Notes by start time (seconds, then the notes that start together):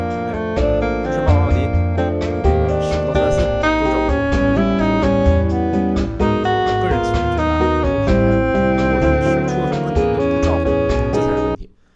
Already playing: F2 F3 A#3 D4
0.10 closed hi-hat
0.33 A3, kick, closed hi-hat
0.56 A#1 A#2 F3 A3 D4, kick, cross-stick, closed hi-hat
0.80 A#3, closed hi-hat
1.04 C4, closed hi-hat
1.27 F2 F3 A#3 D4, kick, cross-stick, closed hi-hat
1.50 F2, kick, closed hi-hat
1.73 F2, closed hi-hat
1.97 F3 A3 C4 D4, closed hi-hat
2.21 A#3, kick, cross-stick, closed hi-hat
2.44 D#2 D#3 A#3 C4 G4, kick, closed hi-hat
2.68 D4, closed hi-hat
2.91 D#2, cross-stick, closed hi-hat
3.14 A#3 C4 D4 G4, kick, closed hi-hat
3.38 A#1 A#2, kick, cross-stick, closed hi-hat
3.61 D#4, closed hi-hat
3.85 A#3 C4 G4, closed hi-hat
4.08 D#2 C#4, kick, closed hi-hat
4.32 A1 A2 G3 B3 C#4, kick, cross-stick, closed hi-hat
4.55 G3 B3 C#4 E4, closed hi-hat
4.78 A1 D#4, closed hi-hat
5.02 G3 B3 C#4, kick, cross-stick, closed hi-hat
5.25 E2 E3, kick, closed hi-hat
5.43 C#4
5.49 B3, closed hi-hat
5.73 G3 B3 C#4, closed hi-hat
5.96 A1, kick, cross-stick, closed hi-hat
6.19 G#1 G#3 B3 D#4 F#4 A#4, kick, closed hi-hat
6.43 F#4, closed hi-hat
6.66 G#1, cross-stick, closed hi-hat
6.90 B3 F4 A#4, kick, closed hi-hat
7.13 D#2 D#3, kick, cross-stick, closed hi-hat
7.37 D#4, closed hi-hat
7.60 B3 F#4 A#4, closed hi-hat
7.84 G#1 C#4, kick, closed hi-hat
8.06 A1 A2 G3 C4 E4, kick, cross-stick, closed hi-hat
8.31 closed hi-hat
8.54 C2 G3 C4 E4, closed hi-hat
8.78 cross-stick, closed hi-hat
9.01 D2 D3 F#3 C4 E4, kick, closed hi-hat
9.25 F#3 C4 E4, closed hi-hat
9.48 B3, closed hi-hat
9.72 D2 A#3, cross-stick, closed hi-hat
9.95 E2 E3 B3 C#4 G#4, kick, closed hi-hat
10.19 C#4, closed hi-hat
10.42 E2, cross-stick, closed hi-hat
10.65 B3 C#4 G#4, kick, closed hi-hat
10.89 B1 B2, kick, cross-stick, closed hi-hat
11.13 B3 C#4 D#4 G#4, closed hi-hat
11.37 closed hi-hat